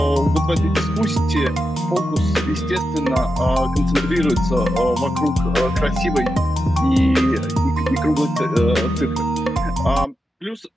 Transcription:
Already playing: D#2 D#3 D#5 C6
0.16 F3 A#5, closed hi-hat
0.26 D#2
0.36 D#3 G5 C#6, closed hi-hat
0.56 D#2 G3, closed hi-hat
0.76 D#3 D#6, snare, clap, closed hi-hat
0.96 G2 A#3, closed hi-hat
1.03 closed hi-hat
1.10 closed hi-hat
1.16 D#2 D#3 A#5, closed hi-hat
1.36 D#4 C6
1.46 cross-stick
1.56 D#3 F5 C6, closed hi-hat
1.76 F3 A#5, open hi-hat
1.96 D#3 D#5 C#6, closed hi-hat
2.16 D#2 G3, closed hi-hat
2.36 D#3 D#6, snare, clap, closed hi-hat
2.56 A#3, closed hi-hat
2.76 D#3 A#5, closed hi-hat
2.96 D#4, closed hi-hat
3.06 cross-stick
3.16 F1 F2 F5 C6, closed hi-hat
3.36 F2 C3 A#5, closed hi-hat
3.46 F1
3.56 F2 G5 C6, closed hi-hat
3.76 F1 F3, closed hi-hat
3.96 F6, snare, clap, closed hi-hat
4.16 G3, closed hi-hat
4.23 closed hi-hat
4.30 closed hi-hat
4.36 F1 F2 A#5, closed hi-hat
4.56 C4 C6
4.66 cross-stick
4.76 F2 F5 C6, closed hi-hat
4.86 F2
4.96 C3 A#5, open hi-hat
5.16 F2 G5 C6, closed hi-hat
5.26 closed hi-hat
5.36 F1 F3, closed hi-hat
5.56 F2 F5 C6, snare, clap, closed hi-hat
5.66 F2
5.76 F1 G3 D#5, closed hi-hat
5.96 F2 F5 G5, closed hi-hat
6.16 C4 G5, closed hi-hat
6.26 cross-stick
6.36 D#2 D#3 D#5 C6, closed hi-hat
6.56 F3 A#5, closed hi-hat
6.66 D#2
6.76 D#3 G5 C#6, closed hi-hat
6.96 D#2 G3, closed hi-hat
7.16 D#3 D#6, snare, clap, closed hi-hat
7.36 G2 A#3, closed hi-hat
7.43 closed hi-hat
7.50 closed hi-hat
7.56 D#2 D#3 A#5, closed hi-hat
7.76 D#4 C6
7.86 cross-stick
7.96 D#3 F5 C6, closed hi-hat
8.16 F3 A#5, open hi-hat
8.36 D#3 D#5 C#6, closed hi-hat
8.56 D#2 G3, closed hi-hat
8.76 D#3 D#6, snare, clap, closed hi-hat
8.96 A#3, closed hi-hat
9.16 D#3 A#5, closed hi-hat
9.36 D#4, closed hi-hat
9.46 cross-stick
9.56 F1 F2 F5 C6, closed hi-hat
9.76 F2 C3 A#5, closed hi-hat
9.86 F1
9.96 F2 G5 C6, closed hi-hat

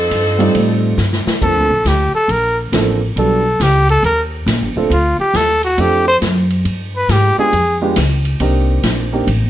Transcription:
Already playing: F3 C4 D#4 A4
0.11 G2, hi-hat pedal, ride
0.39 G3 A3 C4 D#4 F4, ride
0.54 A2, ride
0.98 G2, snare, hi-hat pedal
1.13 snare
1.27 muted upright bass stroke, snare
1.41 F2 F3 A#3 C4 D4 A4, kick, crash
1.56 D2
1.70 A#1
1.85 D2 G4, snare, hi-hat pedal, ride
2.15 A4
2.28 A#1 A#4, ride
2.72 A1 F3 A#3 C4 D4 A4, snare, hi-hat pedal, ride
3.16 B1 G3 B3 D4 F#4 A4, ride
3.60 C#2 G4, snare, hi-hat pedal, ride
3.89 A4, ride
4.03 D#2 A#4, ride
4.46 A#1, snare, hi-hat pedal, ride
4.62 G1
4.76 D#1 A3 C4 D4 F4 A4
4.90 D2 F4, ride
5.19 G4, muted upright bass stroke
5.34 D#2 A4, snare, hi-hat pedal, ride
5.63 F#4, ride
5.78 F2 A3 C4 D4 F4 G4 A4, ride
6.08 C5
6.22 F#2, snare, hi-hat pedal, ride
6.50 ride
6.65 G2, ride
6.97 B4
7.09 G#2 G4, snare, hi-hat pedal, ride
7.38 G#3 B3 D4 F4 G4 G#4, muted upright bass stroke
7.53 F2, ride
7.81 G#3 B3 D4 F4 G4
7.96 C#2, snare, hi-hat pedal, ride
8.25 ride
8.40 C2 A#3 C4 D4 D#4 G4, ride
8.83 A#1, snare, hi-hat pedal, ride
9.13 A#3 C4 D4 D#4 G4
9.27 A1, ride
9.41 G1

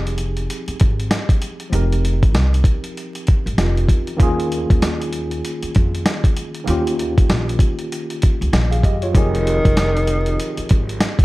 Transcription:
Already playing: F1 F3 C4 D#4 G4 G#4
0.07 closed hi-hat
0.18 closed hi-hat
0.37 closed hi-hat
0.50 closed hi-hat
0.68 muted upright bass stroke, closed hi-hat
0.80 G#1, kick, closed hi-hat
1.00 closed hi-hat
1.11 snare, closed hi-hat
1.29 kick, closed hi-hat
1.42 closed hi-hat
1.60 closed hi-hat
1.70 F1 F3 C4 D#4, closed hi-hat
1.74 G4 A#4
1.92 closed hi-hat
2.05 closed hi-hat
2.23 kick, closed hi-hat
2.34 C2, snare, closed hi-hat
2.54 closed hi-hat
2.64 kick, closed hi-hat
2.84 closed hi-hat
2.97 closed hi-hat
3.15 closed hi-hat
3.27 kick, closed hi-hat
3.46 G#1, closed hi-hat
3.58 F1 C4 D#4 F4 G4 A#4, snare, closed hi-hat
3.77 closed hi-hat
3.88 E2, kick, closed hi-hat
4.07 closed hi-hat
4.17 D#2 D#3 A#3 C#4, kick, closed hi-hat
4.21 F4 G#4
4.40 closed hi-hat
4.52 closed hi-hat
4.70 D#2, kick, closed hi-hat
4.82 snare, closed hi-hat
5.02 closed hi-hat
5.13 closed hi-hat
5.31 closed hi-hat
5.45 closed hi-hat
5.63 muted upright bass stroke, closed hi-hat
5.75 F2, kick, closed hi-hat
5.95 closed hi-hat
6.06 snare, closed hi-hat
6.24 kick, closed hi-hat
6.37 closed hi-hat
6.55 closed hi-hat
6.64 D#2 D#3 A#3 C#4, closed hi-hat
6.69 F4 G4
6.87 closed hi-hat
6.99 closed hi-hat
7.18 kick, closed hi-hat
7.29 A#1, snare, closed hi-hat
7.49 closed hi-hat
7.59 kick, closed hi-hat
7.79 closed hi-hat
7.92 closed hi-hat
8.10 closed hi-hat
8.22 kick, closed hi-hat
8.41 C#2, closed hi-hat
8.53 A#1, snare, closed hi-hat
8.71 G#4 F5, closed hi-hat
8.83 F#2 G4 D#5, kick, closed hi-hat
9.02 F4 C#5, closed hi-hat
9.12 F1 D#3 F3 C4 D#4, kick, closed hi-hat
9.16 G4 G#4
9.35 closed hi-hat
9.47 closed hi-hat
9.65 F1, kick, closed hi-hat
9.77 snare, closed hi-hat
9.97 closed hi-hat
10.07 closed hi-hat
10.26 closed hi-hat
10.40 closed hi-hat
10.57 muted upright bass stroke, closed hi-hat
10.69 G#1, kick, closed hi-hat
10.89 closed hi-hat
11.00 snare, closed hi-hat
11.19 kick, closed hi-hat

